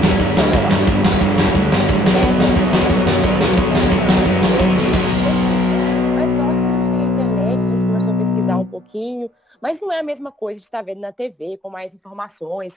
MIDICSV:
0, 0, Header, 1, 4, 480
1, 0, Start_track
1, 0, Key_signature, 2, "minor"
1, 0, Tempo, 339367
1, 1233, Time_signature, 4, 2, 24, 8
1, 15375, End_track
2, 0, Start_track
2, 0, Title_t, "Overdriven electric guitar"
2, 0, Program_c, 0, 29
2, 32, Note_on_c, 0, 55, 96
2, 43, Note_on_c, 0, 50, 75
2, 56, Note_on_c, 0, 43, 76
2, 253, Note_off_c, 0, 43, 0
2, 260, Note_off_c, 0, 50, 0
2, 270, Note_on_c, 0, 43, 93
2, 272, Note_off_c, 0, 55, 0
2, 277, Note_on_c, 0, 50, 99
2, 289, Note_on_c, 0, 55, 95
2, 725, Note_off_c, 0, 43, 0
2, 741, Note_off_c, 0, 50, 0
2, 742, Note_on_c, 0, 43, 92
2, 749, Note_off_c, 0, 55, 0
2, 758, Note_on_c, 0, 50, 95
2, 766, Note_on_c, 0, 55, 85
2, 961, Note_off_c, 0, 55, 0
2, 974, Note_off_c, 0, 50, 0
2, 978, Note_on_c, 0, 55, 88
2, 984, Note_off_c, 0, 43, 0
2, 991, Note_on_c, 0, 50, 72
2, 1001, Note_on_c, 0, 43, 67
2, 1207, Note_off_c, 0, 43, 0
2, 1218, Note_off_c, 0, 50, 0
2, 1224, Note_on_c, 0, 43, 99
2, 1229, Note_off_c, 0, 55, 0
2, 1235, Note_on_c, 0, 50, 97
2, 1246, Note_on_c, 0, 55, 99
2, 1685, Note_off_c, 0, 43, 0
2, 1694, Note_off_c, 0, 50, 0
2, 1702, Note_on_c, 0, 43, 80
2, 1706, Note_off_c, 0, 55, 0
2, 1711, Note_on_c, 0, 50, 80
2, 1723, Note_on_c, 0, 55, 89
2, 1932, Note_off_c, 0, 55, 0
2, 1943, Note_off_c, 0, 50, 0
2, 1948, Note_on_c, 0, 55, 89
2, 1949, Note_off_c, 0, 43, 0
2, 1960, Note_on_c, 0, 50, 92
2, 1966, Note_on_c, 0, 43, 75
2, 2155, Note_off_c, 0, 43, 0
2, 2162, Note_off_c, 0, 50, 0
2, 2172, Note_on_c, 0, 43, 79
2, 2177, Note_off_c, 0, 55, 0
2, 2179, Note_on_c, 0, 50, 82
2, 2194, Note_on_c, 0, 55, 103
2, 2638, Note_off_c, 0, 43, 0
2, 2651, Note_off_c, 0, 50, 0
2, 2655, Note_on_c, 0, 43, 86
2, 2656, Note_off_c, 0, 55, 0
2, 2668, Note_on_c, 0, 50, 88
2, 2673, Note_on_c, 0, 55, 101
2, 2886, Note_off_c, 0, 43, 0
2, 2889, Note_off_c, 0, 50, 0
2, 2894, Note_off_c, 0, 55, 0
2, 2894, Note_on_c, 0, 47, 79
2, 2900, Note_on_c, 0, 54, 88
2, 2916, Note_on_c, 0, 59, 95
2, 3133, Note_off_c, 0, 59, 0
2, 3139, Note_on_c, 0, 59, 103
2, 3144, Note_off_c, 0, 54, 0
2, 3150, Note_on_c, 0, 54, 87
2, 3155, Note_off_c, 0, 47, 0
2, 3160, Note_on_c, 0, 47, 80
2, 3622, Note_off_c, 0, 59, 0
2, 3628, Note_on_c, 0, 59, 78
2, 3630, Note_off_c, 0, 54, 0
2, 3636, Note_on_c, 0, 54, 77
2, 3646, Note_off_c, 0, 47, 0
2, 3652, Note_on_c, 0, 47, 66
2, 3851, Note_off_c, 0, 47, 0
2, 3856, Note_on_c, 0, 47, 86
2, 3861, Note_off_c, 0, 54, 0
2, 3867, Note_on_c, 0, 54, 92
2, 3868, Note_off_c, 0, 59, 0
2, 3874, Note_on_c, 0, 59, 95
2, 4096, Note_off_c, 0, 59, 0
2, 4101, Note_on_c, 0, 59, 96
2, 4107, Note_off_c, 0, 54, 0
2, 4113, Note_on_c, 0, 54, 86
2, 4114, Note_off_c, 0, 47, 0
2, 4120, Note_on_c, 0, 47, 72
2, 4574, Note_off_c, 0, 59, 0
2, 4580, Note_on_c, 0, 59, 90
2, 4585, Note_off_c, 0, 54, 0
2, 4590, Note_off_c, 0, 47, 0
2, 4591, Note_on_c, 0, 54, 79
2, 4596, Note_on_c, 0, 47, 74
2, 4808, Note_off_c, 0, 47, 0
2, 4814, Note_on_c, 0, 47, 73
2, 4816, Note_off_c, 0, 54, 0
2, 4822, Note_on_c, 0, 54, 69
2, 4823, Note_off_c, 0, 59, 0
2, 4829, Note_on_c, 0, 59, 77
2, 5030, Note_off_c, 0, 59, 0
2, 5044, Note_off_c, 0, 54, 0
2, 5047, Note_on_c, 0, 59, 95
2, 5052, Note_off_c, 0, 47, 0
2, 5061, Note_on_c, 0, 54, 82
2, 5068, Note_on_c, 0, 47, 77
2, 5512, Note_off_c, 0, 59, 0
2, 5517, Note_off_c, 0, 54, 0
2, 5529, Note_off_c, 0, 47, 0
2, 5529, Note_on_c, 0, 59, 82
2, 5534, Note_on_c, 0, 54, 66
2, 5546, Note_on_c, 0, 47, 60
2, 5750, Note_off_c, 0, 47, 0
2, 5760, Note_off_c, 0, 54, 0
2, 5767, Note_on_c, 0, 47, 84
2, 5769, Note_off_c, 0, 59, 0
2, 5777, Note_on_c, 0, 54, 88
2, 5786, Note_on_c, 0, 59, 83
2, 5998, Note_off_c, 0, 59, 0
2, 6007, Note_off_c, 0, 54, 0
2, 6015, Note_on_c, 0, 59, 90
2, 6017, Note_off_c, 0, 47, 0
2, 6024, Note_on_c, 0, 54, 78
2, 6034, Note_on_c, 0, 47, 66
2, 6470, Note_off_c, 0, 59, 0
2, 6475, Note_off_c, 0, 54, 0
2, 6487, Note_on_c, 0, 59, 77
2, 6489, Note_off_c, 0, 47, 0
2, 6492, Note_on_c, 0, 54, 80
2, 6506, Note_on_c, 0, 47, 73
2, 6716, Note_off_c, 0, 47, 0
2, 6723, Note_off_c, 0, 54, 0
2, 6733, Note_on_c, 0, 47, 62
2, 6735, Note_off_c, 0, 59, 0
2, 6740, Note_on_c, 0, 54, 65
2, 6752, Note_on_c, 0, 59, 83
2, 6953, Note_off_c, 0, 47, 0
2, 6968, Note_off_c, 0, 54, 0
2, 6970, Note_on_c, 0, 47, 79
2, 6974, Note_off_c, 0, 59, 0
2, 7004, Note_on_c, 0, 54, 99
2, 7025, Note_on_c, 0, 59, 85
2, 12117, Note_off_c, 0, 47, 0
2, 12151, Note_off_c, 0, 54, 0
2, 12171, Note_off_c, 0, 59, 0
2, 15375, End_track
3, 0, Start_track
3, 0, Title_t, "Picked electric bass"
3, 0, Program_c, 1, 34
3, 49, Note_on_c, 1, 31, 81
3, 226, Note_off_c, 1, 31, 0
3, 283, Note_on_c, 1, 31, 87
3, 463, Note_off_c, 1, 31, 0
3, 522, Note_on_c, 1, 38, 88
3, 701, Note_off_c, 1, 38, 0
3, 758, Note_on_c, 1, 31, 82
3, 938, Note_off_c, 1, 31, 0
3, 994, Note_on_c, 1, 31, 83
3, 1175, Note_off_c, 1, 31, 0
3, 1233, Note_on_c, 1, 31, 90
3, 1414, Note_off_c, 1, 31, 0
3, 1462, Note_on_c, 1, 31, 90
3, 1647, Note_off_c, 1, 31, 0
3, 1718, Note_on_c, 1, 31, 92
3, 2077, Note_off_c, 1, 31, 0
3, 2202, Note_on_c, 1, 38, 87
3, 2378, Note_off_c, 1, 38, 0
3, 2421, Note_on_c, 1, 31, 86
3, 2605, Note_off_c, 1, 31, 0
3, 2674, Note_on_c, 1, 33, 92
3, 2853, Note_off_c, 1, 33, 0
3, 2902, Note_on_c, 1, 35, 88
3, 3085, Note_off_c, 1, 35, 0
3, 3154, Note_on_c, 1, 35, 90
3, 3332, Note_off_c, 1, 35, 0
3, 3373, Note_on_c, 1, 35, 88
3, 3559, Note_off_c, 1, 35, 0
3, 3626, Note_on_c, 1, 35, 90
3, 3807, Note_off_c, 1, 35, 0
3, 3851, Note_on_c, 1, 35, 86
3, 4037, Note_off_c, 1, 35, 0
3, 4103, Note_on_c, 1, 35, 86
3, 4285, Note_off_c, 1, 35, 0
3, 4317, Note_on_c, 1, 42, 85
3, 4509, Note_off_c, 1, 42, 0
3, 4581, Note_on_c, 1, 35, 87
3, 4764, Note_off_c, 1, 35, 0
3, 4814, Note_on_c, 1, 35, 75
3, 4999, Note_off_c, 1, 35, 0
3, 5063, Note_on_c, 1, 35, 87
3, 5245, Note_off_c, 1, 35, 0
3, 5298, Note_on_c, 1, 35, 85
3, 5481, Note_off_c, 1, 35, 0
3, 5543, Note_on_c, 1, 35, 93
3, 5907, Note_off_c, 1, 35, 0
3, 6026, Note_on_c, 1, 42, 74
3, 6207, Note_off_c, 1, 42, 0
3, 6255, Note_on_c, 1, 35, 81
3, 6440, Note_off_c, 1, 35, 0
3, 6502, Note_on_c, 1, 35, 85
3, 6685, Note_off_c, 1, 35, 0
3, 6748, Note_on_c, 1, 35, 83
3, 6929, Note_off_c, 1, 35, 0
3, 6983, Note_on_c, 1, 35, 82
3, 12072, Note_off_c, 1, 35, 0
3, 15375, End_track
4, 0, Start_track
4, 0, Title_t, "Drums"
4, 46, Note_on_c, 9, 38, 113
4, 160, Note_on_c, 9, 36, 79
4, 187, Note_off_c, 9, 38, 0
4, 278, Note_on_c, 9, 46, 50
4, 279, Note_off_c, 9, 36, 0
4, 279, Note_on_c, 9, 36, 89
4, 420, Note_off_c, 9, 36, 0
4, 420, Note_off_c, 9, 46, 0
4, 524, Note_on_c, 9, 38, 105
4, 666, Note_off_c, 9, 38, 0
4, 753, Note_on_c, 9, 46, 48
4, 755, Note_on_c, 9, 36, 109
4, 894, Note_off_c, 9, 46, 0
4, 897, Note_off_c, 9, 36, 0
4, 1002, Note_on_c, 9, 38, 98
4, 1144, Note_off_c, 9, 38, 0
4, 1235, Note_on_c, 9, 36, 110
4, 1236, Note_on_c, 9, 46, 54
4, 1377, Note_off_c, 9, 36, 0
4, 1377, Note_off_c, 9, 46, 0
4, 1479, Note_on_c, 9, 38, 117
4, 1596, Note_on_c, 9, 36, 74
4, 1620, Note_off_c, 9, 38, 0
4, 1715, Note_off_c, 9, 36, 0
4, 1715, Note_on_c, 9, 36, 81
4, 1720, Note_on_c, 9, 46, 58
4, 1857, Note_off_c, 9, 36, 0
4, 1861, Note_off_c, 9, 46, 0
4, 1954, Note_on_c, 9, 38, 108
4, 2075, Note_on_c, 9, 36, 68
4, 2096, Note_off_c, 9, 38, 0
4, 2196, Note_off_c, 9, 36, 0
4, 2196, Note_on_c, 9, 36, 93
4, 2198, Note_on_c, 9, 46, 54
4, 2337, Note_off_c, 9, 36, 0
4, 2339, Note_off_c, 9, 46, 0
4, 2437, Note_on_c, 9, 38, 108
4, 2578, Note_off_c, 9, 38, 0
4, 2672, Note_on_c, 9, 46, 52
4, 2673, Note_on_c, 9, 36, 91
4, 2814, Note_off_c, 9, 36, 0
4, 2814, Note_off_c, 9, 46, 0
4, 2919, Note_on_c, 9, 38, 106
4, 3061, Note_off_c, 9, 38, 0
4, 3150, Note_on_c, 9, 36, 106
4, 3151, Note_on_c, 9, 46, 54
4, 3292, Note_off_c, 9, 36, 0
4, 3293, Note_off_c, 9, 46, 0
4, 3395, Note_on_c, 9, 38, 107
4, 3507, Note_on_c, 9, 36, 76
4, 3536, Note_off_c, 9, 38, 0
4, 3622, Note_on_c, 9, 46, 52
4, 3625, Note_off_c, 9, 36, 0
4, 3625, Note_on_c, 9, 36, 89
4, 3764, Note_off_c, 9, 46, 0
4, 3766, Note_off_c, 9, 36, 0
4, 3865, Note_on_c, 9, 38, 111
4, 3983, Note_on_c, 9, 36, 72
4, 4007, Note_off_c, 9, 38, 0
4, 4100, Note_on_c, 9, 46, 46
4, 4102, Note_off_c, 9, 36, 0
4, 4102, Note_on_c, 9, 36, 88
4, 4241, Note_off_c, 9, 46, 0
4, 4243, Note_off_c, 9, 36, 0
4, 4344, Note_on_c, 9, 38, 93
4, 4485, Note_off_c, 9, 38, 0
4, 4574, Note_on_c, 9, 46, 50
4, 4578, Note_on_c, 9, 36, 97
4, 4716, Note_off_c, 9, 46, 0
4, 4720, Note_off_c, 9, 36, 0
4, 4822, Note_on_c, 9, 38, 101
4, 4964, Note_off_c, 9, 38, 0
4, 5057, Note_on_c, 9, 36, 105
4, 5057, Note_on_c, 9, 46, 53
4, 5198, Note_off_c, 9, 46, 0
4, 5199, Note_off_c, 9, 36, 0
4, 5305, Note_on_c, 9, 38, 102
4, 5420, Note_on_c, 9, 36, 80
4, 5446, Note_off_c, 9, 38, 0
4, 5541, Note_off_c, 9, 36, 0
4, 5541, Note_on_c, 9, 36, 87
4, 5542, Note_on_c, 9, 46, 54
4, 5682, Note_off_c, 9, 36, 0
4, 5684, Note_off_c, 9, 46, 0
4, 5781, Note_on_c, 9, 38, 113
4, 5900, Note_on_c, 9, 36, 77
4, 5923, Note_off_c, 9, 38, 0
4, 6020, Note_off_c, 9, 36, 0
4, 6020, Note_on_c, 9, 36, 80
4, 6023, Note_on_c, 9, 46, 54
4, 6162, Note_off_c, 9, 36, 0
4, 6164, Note_off_c, 9, 46, 0
4, 6265, Note_on_c, 9, 38, 94
4, 6406, Note_off_c, 9, 38, 0
4, 6497, Note_on_c, 9, 46, 51
4, 6499, Note_on_c, 9, 36, 95
4, 6638, Note_off_c, 9, 46, 0
4, 6641, Note_off_c, 9, 36, 0
4, 6749, Note_on_c, 9, 38, 57
4, 6891, Note_off_c, 9, 38, 0
4, 6978, Note_on_c, 9, 36, 95
4, 6978, Note_on_c, 9, 49, 81
4, 7120, Note_off_c, 9, 36, 0
4, 7120, Note_off_c, 9, 49, 0
4, 8180, Note_on_c, 9, 37, 48
4, 8322, Note_off_c, 9, 37, 0
4, 15375, End_track
0, 0, End_of_file